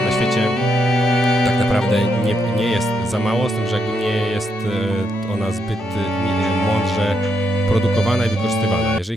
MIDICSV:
0, 0, Header, 1, 5, 480
1, 0, Start_track
1, 0, Key_signature, 2, "major"
1, 0, Tempo, 832178
1, 334, Time_signature, 6, 3, 24, 8
1, 1301, Tempo, 884956
1, 3701, Tempo, 851064
1, 4999, End_track
2, 0, Start_track
2, 0, Title_t, "Violin"
2, 0, Program_c, 0, 40
2, 0, Note_on_c, 0, 74, 59
2, 322, Note_off_c, 0, 74, 0
2, 325, Note_on_c, 0, 74, 59
2, 562, Note_off_c, 0, 74, 0
2, 568, Note_on_c, 0, 74, 56
2, 1041, Note_off_c, 0, 74, 0
2, 1051, Note_on_c, 0, 74, 51
2, 1294, Note_off_c, 0, 74, 0
2, 1299, Note_on_c, 0, 74, 44
2, 1763, Note_off_c, 0, 74, 0
2, 1775, Note_on_c, 0, 74, 36
2, 2010, Note_off_c, 0, 74, 0
2, 2013, Note_on_c, 0, 74, 35
2, 2491, Note_off_c, 0, 74, 0
2, 2497, Note_on_c, 0, 73, 36
2, 2737, Note_off_c, 0, 73, 0
2, 2741, Note_on_c, 0, 73, 39
2, 3217, Note_off_c, 0, 73, 0
2, 3234, Note_on_c, 0, 74, 49
2, 3929, Note_off_c, 0, 74, 0
2, 3949, Note_on_c, 0, 74, 51
2, 4654, Note_off_c, 0, 74, 0
2, 4663, Note_on_c, 0, 79, 53
2, 4999, Note_off_c, 0, 79, 0
2, 4999, End_track
3, 0, Start_track
3, 0, Title_t, "Violin"
3, 0, Program_c, 1, 40
3, 0, Note_on_c, 1, 66, 96
3, 329, Note_on_c, 1, 67, 100
3, 338, Note_off_c, 1, 66, 0
3, 1045, Note_on_c, 1, 70, 68
3, 1054, Note_off_c, 1, 67, 0
3, 1083, Note_on_c, 1, 72, 71
3, 1092, Note_off_c, 1, 70, 0
3, 1130, Note_on_c, 1, 70, 67
3, 1139, Note_off_c, 1, 72, 0
3, 1186, Note_on_c, 1, 72, 65
3, 1194, Note_off_c, 1, 70, 0
3, 1226, Note_on_c, 1, 70, 59
3, 1234, Note_off_c, 1, 72, 0
3, 1281, Note_on_c, 1, 72, 69
3, 1290, Note_off_c, 1, 70, 0
3, 1320, Note_on_c, 1, 70, 61
3, 1328, Note_off_c, 1, 72, 0
3, 1358, Note_on_c, 1, 72, 55
3, 1366, Note_off_c, 1, 70, 0
3, 1403, Note_on_c, 1, 70, 57
3, 1411, Note_off_c, 1, 72, 0
3, 1444, Note_on_c, 1, 72, 63
3, 1452, Note_off_c, 1, 70, 0
3, 1488, Note_on_c, 1, 70, 75
3, 1496, Note_off_c, 1, 72, 0
3, 1760, Note_on_c, 1, 66, 70
3, 1768, Note_off_c, 1, 70, 0
3, 2616, Note_off_c, 1, 66, 0
3, 2626, Note_on_c, 1, 64, 48
3, 2744, Note_on_c, 1, 62, 47
3, 2752, Note_off_c, 1, 64, 0
3, 2863, Note_on_c, 1, 64, 50
3, 2871, Note_off_c, 1, 62, 0
3, 2972, Note_on_c, 1, 66, 54
3, 2980, Note_off_c, 1, 64, 0
3, 3106, Note_on_c, 1, 67, 53
3, 3114, Note_off_c, 1, 66, 0
3, 3223, Note_on_c, 1, 69, 77
3, 3231, Note_off_c, 1, 67, 0
3, 3940, Note_on_c, 1, 71, 75
3, 3948, Note_off_c, 1, 69, 0
3, 4413, Note_on_c, 1, 74, 69
3, 4421, Note_off_c, 1, 71, 0
3, 4655, Note_off_c, 1, 74, 0
3, 4658, Note_on_c, 1, 73, 85
3, 4999, Note_off_c, 1, 73, 0
3, 4999, End_track
4, 0, Start_track
4, 0, Title_t, "Viola"
4, 0, Program_c, 2, 41
4, 0, Note_on_c, 2, 55, 58
4, 101, Note_on_c, 2, 57, 60
4, 110, Note_off_c, 2, 55, 0
4, 332, Note_off_c, 2, 57, 0
4, 335, Note_on_c, 2, 59, 78
4, 1039, Note_off_c, 2, 59, 0
4, 1058, Note_on_c, 2, 55, 61
4, 1308, Note_on_c, 2, 53, 48
4, 1316, Note_off_c, 2, 55, 0
4, 1544, Note_on_c, 2, 55, 49
4, 1552, Note_off_c, 2, 53, 0
4, 1786, Note_on_c, 2, 57, 53
4, 1794, Note_off_c, 2, 55, 0
4, 2871, Note_off_c, 2, 57, 0
4, 3231, Note_on_c, 2, 61, 65
4, 3948, Note_on_c, 2, 59, 47
4, 3957, Note_off_c, 2, 61, 0
4, 4660, Note_off_c, 2, 59, 0
4, 4664, Note_on_c, 2, 57, 54
4, 4905, Note_on_c, 2, 66, 64
4, 4913, Note_off_c, 2, 57, 0
4, 4999, Note_off_c, 2, 66, 0
4, 4999, End_track
5, 0, Start_track
5, 0, Title_t, "Cello"
5, 0, Program_c, 3, 42
5, 0, Note_on_c, 3, 48, 65
5, 252, Note_off_c, 3, 48, 0
5, 331, Note_on_c, 3, 47, 74
5, 965, Note_off_c, 3, 47, 0
5, 1054, Note_on_c, 3, 46, 64
5, 1690, Note_off_c, 3, 46, 0
5, 1776, Note_on_c, 3, 45, 51
5, 2417, Note_off_c, 3, 45, 0
5, 2506, Note_on_c, 3, 45, 41
5, 3146, Note_off_c, 3, 45, 0
5, 3231, Note_on_c, 3, 42, 54
5, 3949, Note_on_c, 3, 43, 51
5, 3958, Note_off_c, 3, 42, 0
5, 4671, Note_on_c, 3, 45, 51
5, 4680, Note_off_c, 3, 43, 0
5, 4999, Note_off_c, 3, 45, 0
5, 4999, End_track
0, 0, End_of_file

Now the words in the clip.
na świecie tak naprawdę nie, nie jest za mało, z tym, że jakby nie jest ona zbyt mądrze produkowana i wykorzystywana. Jeżeli